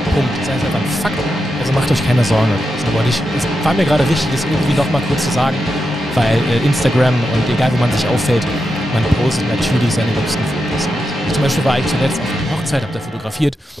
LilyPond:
<<
  \new Staff \with { instrumentName = "Distorted electric guitar" } { \clef bass \time 4/4 \key c \major \tempo 4 = 107 <g, d g>8 <g, d g>8 <g, d g>16 <d g>8 <d g>8 <d g>8 <d g>16 <g, d g>16 <d g>16 <g, d g>16 <d g>16 | <g, d g>8 <g, d g>8 <g, d g>16 <d g>8 <d g>8 <d g>8 <d g>16 <g, d g>16 <d g>16 <g, d g>16 <d g>16 | <g, d g>8 <g, d g>8 <g, d g>16 <d g>8 <d g>8 <d g>8 <d g>16 <g, d g>16 <d g>16 <g, d g>16 <d g>16 | <g, d g>8 <g, d g>8 <g, d g>16 <d g>8 <d g>8 <d g>8 <d g>16 <g, d g>16 <d g>16 <g, d g>16 <d g>16 |
<g, d g>8 <g, d g>8 <g, d g>16 <d g>8 <d g>8 <d g>8 <d g>16 <g, d g>16 <d g>16 <g, d g>16 <d g>16 | <g, d g>8 <g, d g>8 <g, d g>16 <d g>8 <d g>16 r2 | }
  \new Staff \with { instrumentName = "Picked electric bass" } { \clef bass \time 4/4 \key c \major g,,8 f,,8 g,,8 g,,8 g,,8 d,8 g,,4 | g,,8 g,,8 d,8 d,8 g,,4 d,8 c,8 | g,,8 f,,8 g,,8 g,,8 g,,8 d,8 g,,4 | g,,8 g,,8 d,8 d,8 g,,4 d,8 c,8 |
g,,8 f,,8 g,,8 g,,8 g,,8 d,8 g,,4 | g,,8 g,,8 d,8 d,8 r2 | }
  \new DrumStaff \with { instrumentName = "Drums" } \drummode { \time 4/4 <bd cymr sn>8 cymr8 <bd cymr sn>8 cymr8 <bd cymr sn>8 cymr8 <bd cymr sn>8 cymr8 | <bd cymr sn>8 cymr8 <bd cymr sn>8 cymr8 <bd cymr sn>8 cymr8 <bd cymr sn>8 cymr8 | <bd cymr sn>8 cymr8 <bd cymr sn>8 cymr8 <bd cymr sn>8 cymr8 <bd cymr sn>8 cymr8 | <bd cymr sn>8 cymr8 <bd cymr sn>8 cymr8 <bd cymr sn>8 cymr8 <bd cymr sn>8 cymr8 |
<bd cymr sn>8 cymr8 <bd cymr sn>8 cymr8 <bd cymr sn>8 cymr8 <bd cymr sn>8 cymr8 | <bd cymr sn>8 cymr8 <bd cymr sn>8 cymr8 <cymc bd>4 r4 | }
>>